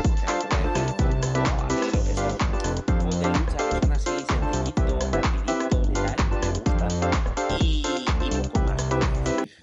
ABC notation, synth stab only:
X:1
M:4/4
L:1/16
Q:1/4=127
K:Gmix
V:1 name="Synth stab"
z2 [DFAcf] z2 [DFAca]2 z [CEGBe] z2 [CEGBe] z2 [CEGBe]2 | z2 [DFGBf] z2 [DFGBa]2 z [DGAcf] z2 [DGAcf] z2 [DGAcf]2 | z2 [DFAcf] z2 [DFAca]2 z [CEGBe] z2 [CEGBe] z2 [CEGBe]2 | z2 [DFGBf] z2 [DFGBa]2 z [DGAcf] z2 [DGAcf] z2 [DGAcf]2 |
z2 [DFAcf] z2 [DFAca]2 z [CEGBe] z2 [CEGBe] z2 [CEGBe]2 |]